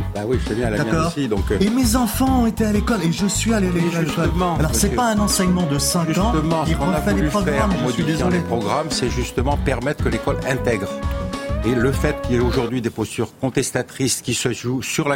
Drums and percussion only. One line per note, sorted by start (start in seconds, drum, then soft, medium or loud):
0.16 closed hi-hat medium
0.16 tambourine medium
0.33 kick medium
0.33 snare soft
0.33 closed hi-hat medium
0.46 snare loud
0.46 closed hi-hat medium
0.46 tambourine medium
0.77 snare soft
0.77 closed hi-hat medium
0.77 tambourine soft
1.07 closed hi-hat medium
1.07 tambourine medium
1.37 kick medium
1.37 open hi-hat medium
1.37 tambourine medium
1.55 snare soft
1.67 snare loud
1.67 closed hi-hat medium
1.67 tambourine loud
1.83 kick medium
1.97 closed hi-hat medium
1.97 tambourine medium
2.27 kick loud
2.27 closed hi-hat medium
2.27 tambourine soft
2.57 closed hi-hat medium
2.57 tambourine soft
2.74 kick medium
2.74 snare soft
2.74 closed hi-hat medium
2.87 snare loud
2.87 closed hi-hat medium
2.87 tambourine medium
3.18 closed hi-hat medium
3.48 closed hi-hat medium
3.48 tambourine medium
3.66 snare soft
3.79 snare soft
3.79 open hi-hat medium
3.79 tambourine medium
4.09 snare loud
4.09 closed hi-hat loud
4.09 tambourine loud
4.25 kick medium
4.25 closed hi-hat soft
4.38 snare soft
4.38 closed hi-hat medium
4.38 tambourine medium
4.56 kick medium
4.69 kick loud
4.69 closed hi-hat medium
4.99 closed hi-hat medium
4.99 tambourine medium
5.17 kick medium
5.17 snare soft
5.17 closed hi-hat medium
5.29 snare medium
5.29 closed hi-hat medium
5.29 tambourine medium
5.60 snare soft
5.60 closed hi-hat medium
5.60 tambourine soft
5.90 closed hi-hat medium
5.90 tambourine medium
6.20 kick medium
6.20 open hi-hat medium
6.20 tambourine medium
6.38 snare soft
6.51 snare loud
6.51 closed hi-hat loud
6.51 tambourine loud
6.66 kick medium
6.80 closed hi-hat medium
6.80 tambourine medium
7.11 kick loud
7.11 closed hi-hat medium
7.41 closed hi-hat medium
7.41 tambourine soft
7.58 kick medium
7.58 snare soft
7.58 closed hi-hat medium
7.70 snare loud
7.70 closed hi-hat medium
7.70 tambourine medium
8.01 closed hi-hat medium
8.31 closed hi-hat medium
8.31 tambourine medium
8.48 snare soft
8.61 snare soft
8.61 open hi-hat medium
8.61 tambourine medium
8.91 snare loud
8.91 closed hi-hat loud
8.91 tambourine loud
9.07 kick medium
9.20 snare soft
9.20 closed hi-hat medium
9.20 tambourine medium
9.38 kick medium
9.51 kick loud
9.51 closed hi-hat medium
9.51 tambourine soft
9.82 closed hi-hat medium
9.82 tambourine medium
9.99 kick medium
9.99 snare soft
9.99 closed hi-hat medium
10.12 snare loud
10.12 closed hi-hat medium
10.12 tambourine medium
10.42 snare soft
10.42 closed hi-hat medium
10.42 tambourine soft
10.72 closed hi-hat medium
10.72 tambourine medium
11.03 kick medium
11.03 open hi-hat medium
11.03 tambourine medium
11.21 snare soft
11.33 snare loud
11.33 closed hi-hat loud
11.33 tambourine loud
11.49 kick medium
11.62 closed hi-hat medium
11.62 tambourine medium
11.94 kick loud
11.94 closed hi-hat medium
11.94 tambourine soft
12.24 closed hi-hat medium
12.24 tambourine medium
12.41 kick medium
12.41 snare soft
12.41 closed hi-hat medium
12.53 snare loud
12.53 closed hi-hat loud
12.53 tambourine medium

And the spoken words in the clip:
Bah oui, je sais bien, la mienne aussi. Donc... Euh, et mes enfants ont été à l'école, et je suis allé à l'école. Alors, c'est pas un enseignement de 5 ans qui refait les programmes, je suis désolé. les programmes, c'est justement permettre que l'école intègre. Et le fait qu'il y ait aujourd'hui des postures contestatrices qui se jouent sur la